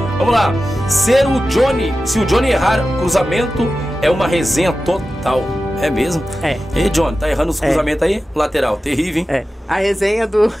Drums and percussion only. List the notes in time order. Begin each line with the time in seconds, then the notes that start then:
0.07 snare
0.19 snare
0.30 concert bass drum
0.53 snare
0.76 concert bass drum, snare
1.11 snare
1.22 concert bass drum, snare
1.46 snare
1.57 snare
1.69 concert bass drum, snare
1.91 snare
2.04 snare
2.15 concert bass drum, snare
2.61 concert bass drum, snare
2.72 snare
2.84 snare
3.07 concert bass drum, snare
3.31 snare
3.44 snare
3.55 concert bass drum, snare
3.78 snare
3.90 snare
4.02 concert bass drum
4.26 snare
4.50 concert bass drum, snare
4.86 snare
4.98 concert bass drum, snare
5.49 concert bass drum, snare
5.98 concert bass drum, snare
6.49 concert bass drum, snare
6.73 concert bass drum, snare, crash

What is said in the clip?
Vamos lá. Ser o Johnny. Se o Johnny errar cruzamento, é uma resenha total. É mesmo? É. E Johnny, tá errando os É. cruzamentos aí? Lateral, terrível, hein? É, a resenha do